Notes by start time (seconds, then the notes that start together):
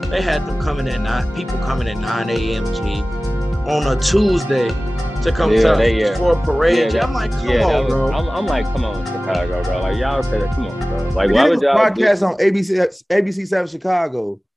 Already playing: C3 F3 G#3 C4 F4 G4 A#4 C5
0.03 F1 F5, kick, cross-stick, shaker
0.20 F4, shaker
0.32 G4, low woodblock, shaker
0.49 F1 C5, shaker
0.61 F4, kick, shaker
0.78 F5, shaker
0.90 F1 C4, shaker
1.07 A#4, shaker
1.19 A#4 F5, kick, shaker
1.36 F4, shaker
1.48 F1 C5, low woodblock, shaker
1.66 C4, shaker
1.78 kick, shaker
1.95 F1 F4, shaker
2.07 G4, low woodblock, shaker
2.24 C5, shaker
2.36 F1, kick, cross-stick, shaker
2.53 F5, shaker
2.65 C4, shaker
2.82 F1 A#4, udu, shaker
2.94 F5, kick, shaker
3.11 F4, shaker
3.23 G1 C5, shaker
3.41 C4, shaker
3.53 A#2 C#3 G3 G4 F5, kick, shaker
3.70 F4, shaker
3.82 G1 G4, low woodblock, shaker
3.99 C5, shaker
4.11 F4, kick, shaker
4.28 G1 F5, shaker
4.40 C4, low woodblock, shaker
4.57 A#4, shaker
4.69 G1 F5, kick, cross-stick, shaker
4.86 F4, shaker
4.98 C5, low woodblock, shaker
5.15 G1 C4, shaker
5.27 F5, kick, shaker
5.44 F4, shaker
5.57 G1 G4, shaker
5.74 C5, shaker
5.85 F4, kick, shaker
6.03 F5, shaker
6.15 G1 C4, low woodblock, shaker
6.32 A#4, shaker
6.44 F5, kick, shaker
6.61 G1 F4, shaker
6.73 C5, low woodblock, shaker
6.90 C4, udu, shaker
7.02 G1 F5, kick, cross-stick, shaker
7.19 F4, shaker
7.31 G4, shaker
7.48 G1 C5, udu, shaker
7.60 F4, kick, shaker
7.77 F5, shaker
7.89 F1 C4, shaker
8.06 A#4, shaker
8.18 G#2 C3 F3 C4 F5, kick, shaker
8.36 F4, shaker
8.48 F1 F4, low woodblock, shaker
8.65 C4, shaker
8.77 F5, kick, shaker
8.94 F1 F4, shaker
9.06 G4, low woodblock, shaker
9.23 C5, shaker
9.35 F1, kick, cross-stick, shaker
9.52 F5, shaker
9.64 C4, low woodblock, shaker
9.81 F1 A#4, shaker
9.94 F5, kick, shaker
10.10 F4, shaker
10.22 F1 F4, shaker
10.40 C4, shaker
10.52 F5, kick, shaker
10.69 F4, shaker
10.80 F1 G4, low woodblock, shaker
10.98 C5, shaker
11.10 F4, kick, shaker
11.27 F1 F5, shaker
11.39 C4, low woodblock, shaker